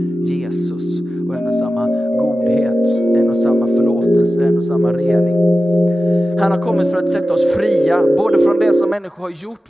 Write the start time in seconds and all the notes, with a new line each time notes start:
Already playing: F3 C4 D4 F4 G4
0.08 F4
0.22 D4
0.36 C4
0.51 D4
0.63 D#4
0.77 D4
0.90 C4
1.06 D4
1.19 C4
1.33 A#3 C#4 G4 D#5
1.87 C#5
2.13 C5
2.41 A#3 C#4 G4 A#4
2.95 A#3 C#4 F4 G4
3.49 A#3 C#4 G4
4.01 F3 F4 G4 G#4
4.82 C5
5.08 F3 F4 G4 D#5
6.69 C#4 D#4 F4 C#5
7.23 C5
7.48 A#4
7.77 C#4 D#4 F4 G#4
8.29 C#4 D#4 F4
8.83 C#4 D#4 F4